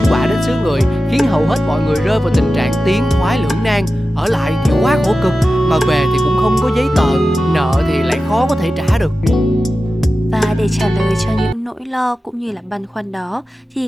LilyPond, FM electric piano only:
\new Staff \with { instrumentName = "FM electric piano" } { \time 6/8 \key a \major \tempo 4. = 52 <a b cis' e' fis'>2. | <a b cis' e' gis'>2. | <cis d a b fis' cis''>2. | <d gis b cis' e' fis'>2. |
<e a b cis' fis'>2. | }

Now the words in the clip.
vả đến xứ người khiến hầu hết mọi người rơi vào tình trạng tiến thoái lưỡng nan. Ở lại thì quá khổ cực, mà về thì cũng không có giấy tờ, nợ thì lại khó có thể trả được. Và để trả lời cho những nỗi lo cũng như là băn khoăn đó thì